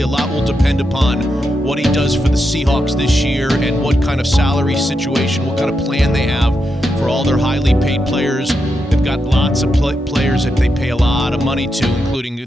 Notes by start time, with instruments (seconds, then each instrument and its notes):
Already playing: fingered electric bass C#2, nylon-string guitar E3 A3 C#4
0.17 nylon-string guitar F#2 E3 A3 C#4, snare, closed hi-hat
0.39 fingered electric bass B1
0.58 fingered electric bass F#2, nylon-string guitar E3 A3 C#4, kick, open hi-hat
1.00 fingered electric bass B1, nylon-string guitar B2 F#3 A3 D4, kick, closed hi-hat
1.22 closed hi-hat
1.41 nylon-string guitar F#3 A3 D4, closed hi-hat
1.83 fingered electric bass F#1, nylon-string guitar B2 F#3 A3 D4, snare, closed hi-hat
2.24 fingered electric bass A1, nylon-string guitar F#3 A3 D4, kick, closed hi-hat
2.66 fingered electric bass B1, nylon-string guitar B2 F#3 A3 D4, kick, closed hi-hat
3.08 fingered electric bass A1, nylon-string guitar F#3 A3 D4, kick, closed hi-hat
3.49 fingered electric bass A1, nylon-string guitar B2 F#3 A3 D4, snare, closed hi-hat
3.90 fingered electric bass E1, nylon-string guitar F#3 A3 D4, kick, closed hi-hat
4.32 fingered electric bass F#1, nylon-string guitar F#2 E3 A3 C#4, kick, closed hi-hat
4.53 closed hi-hat
4.74 nylon-string guitar E3 A3 C#4, closed hi-hat
5.15 nylon-string guitar F#2 E3 A3 C#4, snare, closed hi-hat
5.57 nylon-string guitar E3 A3 C#4, closed hi-hat
5.99 fingered electric bass C#2, nylon-string guitar F#2 E3 A3 C#4, kick, closed hi-hat
6.41 fingered electric bass F#1, nylon-string guitar E3 A3 C#4, kick, closed hi-hat
6.82 nylon-string guitar F#2 E3 A3 C#4, snare, closed hi-hat
7.24 fingered electric bass G1, nylon-string guitar F#3 B3 D4, closed hi-hat
7.66 nylon-string guitar G2 F#3 B3 D4, kick, closed hi-hat
7.88 closed hi-hat
8.07 nylon-string guitar F#3 B3 D4, closed hi-hat
8.49 fingered electric bass D2, nylon-string guitar G2 F#3 B3 D4, snare, closed hi-hat
8.91 fingered electric bass A1, nylon-string guitar F#3 B3 D4, kick, closed hi-hat
9.32 fingered electric bass B1, nylon-string guitar G2 F#3 B3 D4, kick, closed hi-hat
9.73 fingered electric bass C#2, nylon-string guitar F#3 B3 D4, kick, closed hi-hat
10.15 fingered electric bass B1, nylon-string guitar G2 F#3 B3 D4, snare, closed hi-hat
10.56 fingered electric bass E1, nylon-string guitar F#3 B3 D4, kick, closed hi-hat
10.98 fingered electric bass F#1, nylon-string guitar F#2 E3 A3 C#4, kick, closed hi-hat
11.20 closed hi-hat
11.40 nylon-string guitar E3 A3 C#4, closed hi-hat
11.81 fingered electric bass A1, nylon-string guitar F#2 E3 A3 C#4, snare, closed hi-hat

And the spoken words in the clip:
a lot will depend upon what he does for the Seahawks this year and what kind of salary situation, what kind of plan they have for all their highly paid players. They've got lots of pl- players that they pay a lot of money to, including